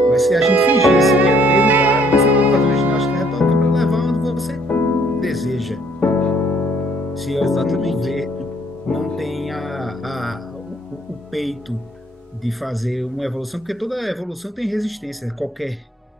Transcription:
Already playing: D2 D3 A3 D4 F#4 B4
0.42 G#4 E5
0.68 G#5
0.84 C#2 C#3 A3 C#4 F#4 C#5
1.27 A4
1.70 B4
2.12 C#2 C#3 G#3 C#4 F4 G#4 B4
2.55 F4
3.40 E2 E3 G#3 B3 E4 B4
4.69 G#3 B3 E4 B4
6.02 F#1 F#2 F#3 C#4 E4 A4
7.41 F#3 C#4 E4 A4
8.86 F#2 F#3 C#4 E4
8.90 A4

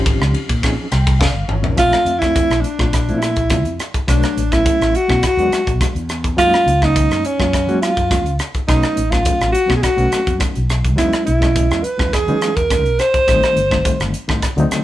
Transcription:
Already playing: G#1 F3 C4 C#4 D#4 G4
0.06 kick, ride
0.21 C#2, cross-stick
0.34 ride
0.49 A#2, kick, ride
0.62 F3 C4 C#4 D#4 G#4, kick, cross-stick, ride
0.91 C2 D#4 A#4 G5, cross-stick, ride
1.07 kick, ride
1.19 F1 F5, kick, snare
1.35 G1
1.47 G#1 D#4 F4 C#5, mid tom
1.62 A#1 F3 C4 C#4 D#4 A#4, floor tom
1.77 A#1 F3 A3 C4 D4 F4 E5, kick, cross-stick, closed hi-hat
1.92 cross-stick, closed hi-hat
2.05 F2, closed hi-hat
2.19 F3 A3 E4, kick, cross-stick, closed hi-hat
2.23 C4 D4 E4
2.36 kick, closed hi-hat
2.50 A#1, cross-stick, closed hi-hat
2.61 D4, closed hi-hat
2.78 A#1 F3 A3 C4 D4 F4, kick, cross-stick
2.93 kick, cross-stick, closed hi-hat
3.08 A#2 F3 A3 C4 D4 E4, closed hi-hat
3.19 E4, cross-stick, closed hi-hat
3.36 A#1, kick, closed hi-hat
3.50 F3 A3 C4 D4 F4, kick, cross-stick, closed hi-hat
3.65 F2 D4 E4, closed hi-hat
3.79 cross-stick, closed hi-hat
3.94 muted fretless electric bass stroke, kick, closed hi-hat
4.07 B1 F#3 A3 B3 D4 C#5, kick, cross-stick, closed hi-hat
4.23 cross-stick, closed hi-hat
4.37 A1, closed hi-hat
4.51 F#3 A3 B3 C#4 E4, kick, cross-stick, closed hi-hat
4.66 kick, closed hi-hat
4.81 A1, cross-stick, closed hi-hat
4.95 F#4, closed hi-hat
5.08 B2 F#3 A3 B3 C#4 E4, kick, cross-stick
5.22 D4, kick, cross-stick, closed hi-hat
5.26 F#4
5.37 E2 F#3 G#3 B3 D4 F#4, closed hi-hat
5.52 muted fretless electric bass stroke, cross-stick, closed hi-hat
5.67 B1 F#4, kick, closed hi-hat
5.80 F#3 G#3 B3 D4 F#4, kick, cross-stick, closed hi-hat
5.94 E2 D4 E4, closed hi-hat
6.09 cross-stick, closed hi-hat
6.24 kick, closed hi-hat
6.37 F#2 F#3 G#3 A#3 C#4 D#4 F4, kick, cross-stick, closed hi-hat
6.53 cross-stick, closed hi-hat
6.66 C#2, closed hi-hat
6.81 F#3 G#3 A#3 C#4 D#4, kick, cross-stick, closed hi-hat
6.96 kick, closed hi-hat
7.10 F#2, cross-stick, closed hi-hat
7.25 C#4, closed hi-hat
7.39 F#2 F#3 G#3 A#3 C#4 F4, kick, cross-stick
7.52 C#4 F#4, kick, cross-stick, closed hi-hat
7.67 F#3 G#3 A#3 C#4 F#4, closed hi-hat
7.82 F4, cross-stick, closed hi-hat
7.97 F#2, kick, closed hi-hat
8.10 F#3 G#3 A#3 C#4 F4, kick, cross-stick, closed hi-hat
8.25 C#2 C#4 F4, closed hi-hat
8.39 cross-stick, closed hi-hat
8.54 muted fretless electric bass stroke, kick, closed hi-hat
8.68 B1 F#3 A3 B3 C#4 D#4, kick, cross-stick, closed hi-hat
8.83 cross-stick, closed hi-hat
8.97 A1, closed hi-hat
9.10 F#3 A3 B3 C#4 F4, kick, cross-stick, closed hi-hat
9.25 kick, closed hi-hat
9.40 A1, cross-stick, closed hi-hat
9.52 F#4, closed hi-hat
9.66 B2 F#3 A3 B3 C#4 F#4, kick
9.70 cross-stick
9.77 G#4
9.81 C#4 D#4 F#4, muted fretless electric bass stroke, kick, cross-stick, closed hi-hat
9.96 B1 F#3 A3 B3 C#4 F#4, closed hi-hat
10.12 cross-stick, closed hi-hat
10.27 F#2, kick, closed hi-hat
10.38 F#3 A3 B3 C#4 D#4, kick, cross-stick, closed hi-hat
10.54 B1 C#4 F#4, closed hi-hat
10.70 cross-stick, closed hi-hat
10.85 kick, closed hi-hat
10.96 E2 F#3 G#3 B3 C#4 D#4 E4, kick, cross-stick, closed hi-hat
11.13 cross-stick, closed hi-hat
11.26 B1 E4, closed hi-hat
11.40 F#3 G#3 B3 C#4 D#5, kick, cross-stick, closed hi-hat
11.56 kick, closed hi-hat
11.71 E2, cross-stick, closed hi-hat
11.84 B4, closed hi-hat
11.98 E2 F#3 G#3 B3 C#4 E4, kick, cross-stick
12.12 C#4 E4 G#4, kick, cross-stick, closed hi-hat
12.27 E3 F#3 G#3 B3 C#4 D#4, closed hi-hat
12.42 cross-stick, closed hi-hat
12.56 E2 C#4 F#4 A#4, kick, closed hi-hat
12.70 F#3 G#3 B3 C#4 D#4, kick, cross-stick, closed hi-hat
12.85 B1 C#4 D#4, closed hi-hat
12.99 C5, cross-stick, closed hi-hat
13.14 muted fretless electric bass stroke, kick, closed hi-hat
13.27 A1 D#3 G3 A3 C4 D#4, kick, cross-stick, closed hi-hat
13.43 cross-stick, closed hi-hat
13.56 G1, closed hi-hat
13.71 D#3 G3 A3 C4 D#4, kick, cross-stick, closed hi-hat
13.85 kick, closed hi-hat
14.00 G1, cross-stick, closed hi-hat
14.14 closed hi-hat
14.28 A2 D#3 G3 A3 C4 D#4, kick, cross-stick
14.42 C4 D#4, muted fretless electric bass stroke, kick, cross-stick, closed hi-hat
14.56 D2 D3 F#3 A3 C4 D#4, closed hi-hat
14.71 cross-stick, closed hi-hat

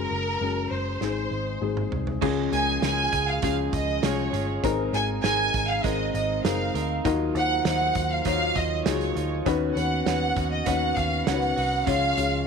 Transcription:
Already playing: G#3 C#4 F#4 G#4 A#4
0.11 F#1
0.40 F#1 G#3 C#4 F#4 G#4
0.71 F#1 C5
1.01 G#1 G#2 G#3 C4 D#4 G#4, snare
1.31 G#1
1.61 G#1 G#3 C4 D#4 G#4
1.77 mid tom
1.92 C2, floor tom
2.07 floor tom
2.21 C#2 C#3 F3 G#3 C#4 F4 G#4, kick, crash
2.52 C#2 G#3 C#4 F4 A#4 G#5, closed hi-hat
2.82 C#2 F3 G#3 C#4 F4 G#4 A#4 G#5, snare, closed hi-hat
3.12 C#2 G#3 F4 G#4, kick, closed hi-hat
3.28 F5
3.42 C#2 C#3 F3 G#3 C#4 F4 G#4 F5, kick, closed hi-hat
3.73 C#2 D#5, kick, closed hi-hat
4.03 C2 F3 G#3 C#4 F4 G#4 C#5, snare, closed hi-hat
4.33 G1 G#3 F4 G#4, closed hi-hat
4.63 G#1 G#2 G#3 C4 D#4 G#4 A#4, kick, closed hi-hat
4.93 G#1 C4 D#4 G#4 A#4 G#5, closed hi-hat
5.23 G#1 G#3 C4 D#4 G#4 A#4 G#5, snare, closed hi-hat
5.54 G#1, kick, closed hi-hat
5.69 F5
5.84 G#1 G#3 C4 D#4 G#4 A#4 D#5, kick, closed hi-hat
6.14 G#1 D#5, closed hi-hat
6.44 F#1 G#3 C4 D#4 G#4 A#4 F5, snare, closed hi-hat
6.74 D2 C4 D#4 A#4, closed hi-hat
7.05 D#2 D#3 F#3 A#3 D#4 F4 F#4 A#4, kick, closed hi-hat
7.35 D#2 D#4 F4 F#4 C5 F#5, closed hi-hat
7.65 D#2 F#3 A#3 D#4 F4 C5 F#5, snare, closed hi-hat
7.95 D#2, kick, closed hi-hat
8.11 F5
8.25 D#2 D#3 F#3 A#3 D#4 F4 C#5 F5, kick, closed hi-hat
8.55 D#2 D#5, kick, closed hi-hat
8.85 C#2 F#3 A#3 D#4 F4 G#4 C#5, snare, closed hi-hat
9.01 closed hi-hat
9.16 D2 A#3 D#4 F4, closed hi-hat
9.46 D#2 D#3 B3 C#4 D#4 F#4 B4, kick, closed hi-hat
9.76 D#2 C#4 D#4 F#4 B4 F#5, closed hi-hat
10.06 D#2 D#3 B3 C#4 D#4 F#4 B4 F#5, snare, closed hi-hat
10.36 D#2 B3 C#4 F#4, kick, closed hi-hat
10.52 D#5
10.66 D#2 D#3 B3 C#4 D#4 F#4 B4 F#5, kick, closed hi-hat
10.96 D#2 F5, kick, closed hi-hat
11.26 C#2 D#3 B3 C#4 D#4 F#4 A#4 F#5, snare, closed hi-hat
11.34 B4
11.42 closed hi-hat
11.56 C2 B3 C#4 F#4, open hi-hat
11.86 C#2 C#3 F3 G#3 C#4 F4 G#4 C#5 F5, kick, closed hi-hat, tambourine
12.03 tambourine
12.17 C#2 C#4 F4 G#4 C#5, closed hi-hat, tambourine

